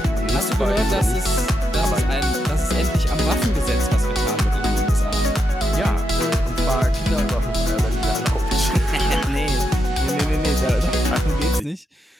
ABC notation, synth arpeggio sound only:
X:1
M:4/4
L:1/16
Q:1/4=124
K:F#dor
V:1 name="Synth arpeggio sound"
E F, E F, E F, F, z F, z F, B, F, B, F, F, | F B, F B, F B, B, z B, z B, C B, C B, B, | F G, F G, F G, G, z G, z G, C G, C G, G, | E E, E E, E E, E, z E, z E, B, E, G, E, E, |
E F, E F, E F, F, z F, z F, B, F, B, F, F, | F B, F B, F B, B, z B, z B, C B, C B, B, |]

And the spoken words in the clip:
Hast du gehört, dass es, dass es ein, dass es endlich am Waffengesetz was getan wird in den USA? Ja, äh, und zwar Kinderüberraschungseier werden wieder erlaubt. nee, nee, nee, nee, nee, da, da, darum geht's nicht.